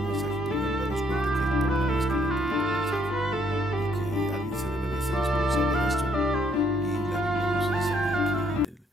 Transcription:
0.00 0.52 G1 medium
0.00 0.30 E4 medium
0.00 0.52 G4 medium
0.10 0.50 D4 medium
0.30 0.90 E4 medium
0.50 2.53 C2 medium
0.50 1.50 D4 medium
0.50 0.91 A4 medium
0.90 1.16 E4 medium
0.90 1.34 G4 medium
1.10 1.37 F4 medium
1.10 1.71 G4 medium
1.31 1.70 E4 medium
1.31 2.53 E4 medium
1.51 2.10 D4 medium
1.69 2.30 E4 medium
1.69 1.91 B4 medium
1.89 2.09 A4 medium
2.09 2.51 D4 medium
2.09 2.32 G4 medium
2.31 2.90 E4 medium
2.31 3.52 F4 medium
2.51 4.55 G1 medium
2.51 3.51 D4 medium
2.51 2.94 A4 loud
2.91 3.17 E4 medium
2.91 3.12 G4 medium
3.11 3.37 F4 medium
3.11 3.34 B4 medium
3.31 3.71 E4 medium
3.31 3.74 A4 medium
3.52 4.12 D4 medium
3.72 4.32 E4 medium
3.72 3.94 G4 medium
3.93 4.12 F4 medium
4.12 4.52 D4 medium
4.12 4.31 G4 medium
4.32 4.92 E4 medium
4.32 4.41 G4 medium
4.52 6.55 C2 medium
4.52 5.53 D4 medium
4.52 6.09 A4 medium
4.92 5.19 E4 medium
5.13 5.39 F4 medium
5.13 5.76 D5 medium
5.33 5.73 E4 medium
5.53 6.13 D4 medium
5.73 6.33 E4 medium
5.73 5.96 F5 medium
5.94 6.15 E5 medium
6.13 6.53 D4 medium
6.13 6.52 G4 medium
6.13 6.36 D5 medium
6.34 6.94 E4 medium
6.34 6.54 C5 medium
6.54 8.57 G1 medium
6.54 7.54 D4 medium
6.54 8.51 F4 medium
6.94 7.20 E4 medium
7.14 7.41 F4 medium
7.14 7.75 F5 medium
7.35 8.36 E4 medium
7.55 8.15 D4 medium
7.74 8.65 E5 medium
7.74 7.95 A5 medium
7.94 8.15 G5 medium
8.14 8.55 D4 medium
8.14 8.36 F5 medium
8.34 8.65 E4 medium
8.34 8.55 E5 medium
8.49 8.58 D#4 medium
8.56 8.65 C2 medium
8.56 8.65 D4 medium
8.56 8.65 E4 medium

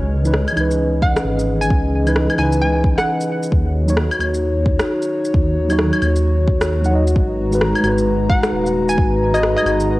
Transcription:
0.00 0.46 C#2 loud
0.00 3.49 C#4 medium
0.00 3.49 G#4 medium
0.00 3.49 B4 medium
0.00 3.49 D#5 medium
0.23 0.30 E3 medium
0.23 0.31 D#4 medium
0.23 0.32 B4 loud
0.23 shaker medium
0.34 cross-stick medium
0.48 claves medium
0.48 shaker soft
0.52 2.02 E3 medium
0.56 1.14 C#2 medium
0.56 2.04 D#4 medium
0.56 claves medium
0.56 shaker soft
0.61 2.06 B4 medium
0.71 shaker medium
1.02 1.27 F#5 medium
1.02 kick loud
1.16 cross-stick loud
1.16 shaker medium
1.25 1.69 G#1 loud
1.39 shaker soft
1.61 1.85 G#5 medium
1.61 shaker medium
1.70 2.28 C#2 medium
1.70 kick loud
2.05 2.34 E3 medium
2.05 2.36 D#4 medium
2.05 claves soft
2.05 shaker medium
2.09 2.37 B4 loud
2.16 cross-stick loud
2.30 claves medium
2.30 shaker soft
2.35 2.96 C#2 medium
2.35 3.49 E3 medium
2.35 2.60 G#5 medium
2.35 claves soft
2.35 shaker soft
2.39 3.51 D#4 medium
2.43 3.54 B4 loud
2.52 shaker medium
2.62 2.86 G#5 medium
2.84 kick loud
2.98 3.30 F#5 medium
2.98 cross-stick loud
2.98 shaker medium
3.21 shaker soft
3.43 shaker medium
3.52 4.10 D#2 loud
3.52 7.12 D#4 medium
3.52 9.99 F#4 medium
3.52 7.12 C#5 medium
3.52 kick loud
3.86 3.93 F#3 medium
3.86 3.94 D#4 medium
3.86 shaker medium
3.90 3.95 C#5 medium
3.97 cross-stick loud
4.11 claves medium
4.11 shaker soft
4.19 4.78 D#2 medium
4.19 claves soft
4.19 shaker soft
4.34 shaker medium
4.66 kick loud
4.80 cross-stick loud
4.80 shaker medium
5.02 shaker soft
5.25 shaker medium
5.34 5.92 D#2 medium
5.34 kick loud
5.69 5.99 F#3 medium
5.69 6.00 D#4 medium
5.69 6.01 C#5 medium
5.69 claves soft
5.69 shaker medium
5.79 cross-stick loud
5.93 claves medium
5.93 shaker soft
6.02 6.60 D#2 medium
6.02 claves soft
6.02 shaker soft
6.16 shaker soft
6.48 kick loud
6.61 7.15 D#2 medium
6.61 cross-stick loud
6.61 shaker medium
6.82 6.90 F#3 medium
6.82 6.91 D#4 medium
6.82 6.92 F#5 medium
6.82 shaker soft
6.91 7.01 F#3 medium
6.91 7.02 D#4 medium
6.95 7.03 D#5 medium
7.07 shaker medium
7.15 7.73 G#1 medium
7.15 9.99 G#3 medium
7.15 9.99 D#4 medium
7.15 9.99 B4 medium
7.15 9.99 A#5 medium
7.15 kick loud
7.51 7.57 G#3 medium
7.51 7.58 F#4 medium
7.51 7.59 B4 medium
7.51 shaker medium
7.61 cross-stick loud
7.75 claves medium
7.75 shaker soft
7.80 8.42 G#1 medium
7.80 9.29 G#3 medium
7.80 claves soft
7.80 shaker soft
7.84 9.31 F#4 medium
7.88 9.33 B4 medium
7.98 shaker medium
8.29 8.54 F#5 medium
8.29 kick loud
8.43 cross-stick loud
8.43 shaker medium
8.52 8.97 D#1 loud
8.66 shaker soft
8.89 9.13 G#5 medium
8.89 shaker medium
8.98 9.55 G#1 loud
8.98 kick loud
9.33 9.61 G#3 medium
9.33 9.64 F#4 medium
9.33 9.65 B4 loud
9.33 9.54 D#5 medium
9.33 claves soft
9.33 shaker medium
9.43 cross-stick loud
9.56 9.80 D#5 medium
9.56 claves medium
9.56 shaker soft
9.62 9.99 G#1 medium
9.62 9.99 G#3 medium
9.62 claves medium
9.62 shaker soft
9.67 9.99 F#4 medium
9.71 9.99 B4 loud
9.80 shaker soft

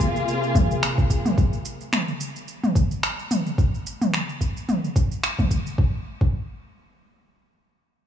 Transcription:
0.00 1.34 C3 medium
0.00 1.34 A#3 medium
0.00 1.36 F4 medium
0.00 1.34 G#4 medium
0.00 kick medium
0.00 shaker medium
0.16 shaker soft
0.28 shaker soft
0.43 shaker soft
0.55 kick loud
0.55 mid tom medium
0.55 shaker medium
0.71 shaker soft
0.83 finger snap medium
0.83 shaker soft
0.98 kick medium
0.98 shaker soft
1.10 kick soft
1.10 shaker medium
1.26 mid tom medium
1.26 shaker soft
1.38 kick loud
1.38 shaker soft
1.53 shaker soft
1.65 shaker medium
1.81 shaker soft
1.93 finger snap medium
1.93 mid tom medium
1.93 shaker soft
2.08 shaker soft
2.20 shaker medium
2.36 shaker soft
2.48 shaker soft
2.64 mid tom medium
2.64 shaker soft
2.75 kick loud
2.75 shaker medium
2.91 shaker soft
3.03 finger snap loud
3.03 shaker soft
3.19 shaker soft
3.31 mid tom medium
3.31 shaker medium
3.47 shaker soft
3.58 kick loud
3.58 shaker soft
3.74 shaker soft
3.87 shaker medium
4.02 mid tom medium
4.02 shaker soft
4.14 finger snap medium
4.14 shaker soft
4.29 shaker soft
4.41 kick medium
4.41 shaker medium
4.57 shaker soft
4.69 mid tom medium
4.69 shaker soft
4.84 shaker soft
4.96 kick medium
4.96 shaker medium
5.12 shaker soft
5.24 finger snap loud
5.24 shaker soft
5.39 kick medium
5.39 mid tom medium
5.39 shaker soft
5.51 kick medium
5.51 shaker medium
5.66 shaker soft
5.78 kick loud
6.21 kick medium

